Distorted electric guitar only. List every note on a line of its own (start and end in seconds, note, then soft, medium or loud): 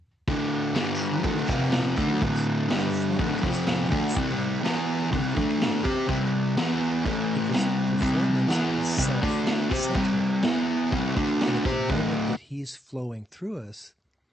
0.28 0.75 D2 medium
0.28 0.75 A2 medium
0.28 0.75 D3 loud
0.75 1.23 G2 medium
0.75 1.23 D3 medium
0.75 1.24 G3 loud
1.23 1.47 D2 medium
1.23 1.47 A2 loud
1.23 1.48 D3 loud
1.48 1.96 F2 medium
1.48 1.97 C3 loud
1.48 1.97 F3 loud
1.97 2.21 D3 medium
1.97 2.21 A3 medium
1.97 2.21 D4 medium
2.22 2.68 D2 medium
2.22 2.70 A2 loud
2.22 2.69 D3 loud
2.69 3.17 G2 medium
2.69 3.18 D3 medium
2.69 3.18 G3 medium
3.18 3.41 D2 loud
3.18 3.42 A2 medium
3.18 3.43 D3 loud
3.42 3.90 F2 loud
3.42 3.89 C3 medium
3.42 3.90 F3 loud
3.89 4.13 D3 medium
3.89 4.14 A3 loud
3.89 4.14 D4 loud
4.13 4.62 C3 loud
4.13 4.61 G3 loud
4.13 4.63 C4 loud
4.62 5.10 E3 loud
4.62 5.11 B3 medium
4.62 5.11 E4 loud
5.10 5.34 C3 loud
5.10 5.34 G3 loud
5.10 5.35 C4 loud
5.35 5.83 D3 medium
5.35 5.83 A3 loud
5.35 5.84 D4 loud
5.84 6.08 C4 medium
5.84 6.08 G4 medium
5.84 6.08 C5 loud
6.08 6.56 C3 loud
6.08 6.57 G3 medium
6.08 6.57 C4 loud
6.57 7.04 E3 medium
6.57 7.05 B3 loud
6.57 7.05 E4 loud
7.05 7.52 A2 loud
7.05 7.53 E3 loud
7.05 7.54 A3 loud
7.52 7.98 C3 loud
7.52 8.00 G3 medium
7.52 8.01 C4 loud
8.00 8.49 C3 medium
8.00 8.47 G3 loud
8.00 8.49 C4 loud
8.48 8.97 E3 medium
8.48 8.98 B3 medium
8.48 8.98 E4 loud
8.97 9.22 C3 loud
8.97 9.21 G3 medium
8.97 9.21 C4 loud
9.21 9.70 D3 medium
9.21 9.69 A3 medium
9.21 9.71 D4 medium
9.70 9.94 C4 medium
9.70 9.95 G4 loud
9.70 9.96 C5 loud
9.93 10.42 C3 loud
9.93 10.43 G3 loud
9.93 10.44 C4 loud
10.44 10.92 E3 medium
10.44 10.92 B3 loud
10.44 10.93 E4 medium
10.91 11.16 C3 medium
10.91 11.15 G3 loud
10.91 11.16 C4 loud
11.16 11.64 D3 medium
11.16 11.64 A3 loud
11.16 11.65 D4 medium
11.65 11.89 C4 medium
11.65 11.89 G4 medium
11.65 11.90 C5 loud
11.89 12.36 D2 medium
11.89 12.37 A2 loud
11.89 12.37 D3 loud